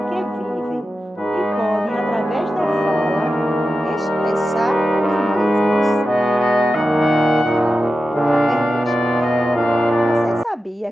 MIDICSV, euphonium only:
0, 0, Header, 1, 2, 480
1, 0, Start_track
1, 0, Key_signature, 5, "minor"
1, 0, Tempo, 710900
1, 791, Time_signature, 4, 2, 24, 8
1, 1740, Tempo, 698487
1, 7142, End_track
2, 0, Start_track
2, 0, Title_t, "Euphonium"
2, 0, Program_c, 0, 58
2, 0, Note_on_c, 0, 44, 65
2, 524, Note_off_c, 0, 44, 0
2, 789, Note_on_c, 0, 44, 78
2, 1240, Note_off_c, 0, 44, 0
2, 1268, Note_on_c, 0, 39, 77
2, 1732, Note_off_c, 0, 39, 0
2, 1741, Note_on_c, 0, 43, 93
2, 1978, Note_on_c, 0, 40, 81
2, 1988, Note_off_c, 0, 43, 0
2, 2697, Note_on_c, 0, 39, 93
2, 2708, Note_off_c, 0, 40, 0
2, 3410, Note_off_c, 0, 39, 0
2, 3414, Note_on_c, 0, 43, 102
2, 3650, Note_on_c, 0, 44, 99
2, 3661, Note_off_c, 0, 43, 0
2, 4126, Note_off_c, 0, 44, 0
2, 4130, Note_on_c, 0, 47, 103
2, 4598, Note_off_c, 0, 47, 0
2, 4607, Note_on_c, 0, 42, 84
2, 4842, Note_off_c, 0, 42, 0
2, 4849, Note_on_c, 0, 46, 91
2, 5081, Note_off_c, 0, 46, 0
2, 5085, Note_on_c, 0, 42, 80
2, 5322, Note_off_c, 0, 42, 0
2, 5325, Note_on_c, 0, 39, 89
2, 5562, Note_off_c, 0, 39, 0
2, 5571, Note_on_c, 0, 46, 89
2, 5878, Note_off_c, 0, 46, 0
2, 6052, Note_on_c, 0, 41, 83
2, 6994, Note_off_c, 0, 41, 0
2, 7023, Note_on_c, 0, 42, 79
2, 7142, Note_off_c, 0, 42, 0
2, 7142, End_track
0, 0, End_of_file